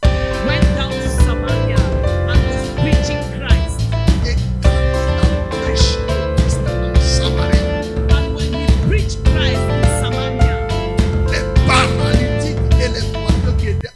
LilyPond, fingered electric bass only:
\new Staff \with { instrumentName = "Fingered electric bass" } { \clef bass \time 4/4 \key g \mixolydian \tempo 4 = 104 g,,8. b,,4. r16 a,,8 g,,8 f,,8 | g,,8. b,,4. r16 a,,8 g,,8 b,,8 | c,8. e,4. r16 d,8 c,8 b,,8 | c,8. e,4. r16 d,8 c,8 g,,8 |
f,,8. a,,4. r16 g,,8 f,,8 g,,8 | f,,8. a,,4. r16 g,,8 f,,8 f,,8 | }